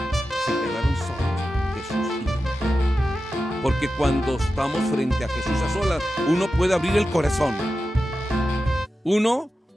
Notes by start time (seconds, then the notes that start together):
0.12 A#1 D5, bombo low, low conga, long guiro
0.30 C5, high conga
0.47 A#3 D4 F4, bombo rim, high conga, short guiro
0.66 A#4, high conga, short guiro
0.83 F2, bombo low, high conga, low conga, long guiro
1.01 F4, bombo rim
1.18 F2 A#3 D4 F4 G4, bombo rim, high conga, low conga, short guiro
1.37 G4, short guiro
1.54 F1, bombo low, long guiro
1.73 A4, high conga
1.89 A3 C4 F4 C5, bombo rim, high conga, short guiro
2.08 A4, short guiro
2.26 C2 D5, bombo low, high conga, low conga, long guiro
2.45 C5
2.60 C2 A3 C4 F4 A#4, bombo rim, high conga, short guiro
2.79 A4, high conga, short guiro
2.97 F1 G4, bombo low, low conga, long guiro
3.15 A4, high conga
3.32 A3 C4 F4, bombo rim, high conga, short guiro
3.51 A4, high conga, short guiro
3.68 C2 C5, bombo low, high conga, low conga, long guiro
4.03 C2 A3 C4 F4, bombo low, bombo rim, high conga, low conga, short guiro
4.22 G4, short guiro
4.39 F1 A4, bombo low, long guiro
4.57 C5, high conga
4.74 A3 C4 F4 A4, bombo rim, high conga, short guiro
4.92 short guiro
5.10 C2 C5, bombo low, high conga, low conga, long guiro
5.28 C5
5.45 C2 A3 C4 E4, bombo rim, high conga, short guiro
5.64 high conga, short guiro
5.81 A#1 D5, bombo low, low conga, long guiro
5.99 C5, high conga
6.17 A#3 D4 F4, bombo rim, high conga, short guiro
6.35 A#4, high conga, short guiro
6.53 F2, bombo low, high conga, low conga, long guiro
6.71 F4
6.88 F2 A#3 D4 F4, bombo rim, high conga, low conga, short guiro
7.06 high conga, short guiro
7.24 F1 G4, bombo low, long guiro
7.42 high conga
7.59 A3 C4 F4 A4, bombo rim, high conga, short guiro
7.77 short guiro
7.95 C2 A4, bombo low, high conga, low conga, long guiro
8.13 bombo rim
8.30 C2 A3 C4 F4 C5, bombo rim, high conga, short guiro
8.48 short guiro
8.65 F1 C5, bombo low, low conga, long guiro
8.84 high conga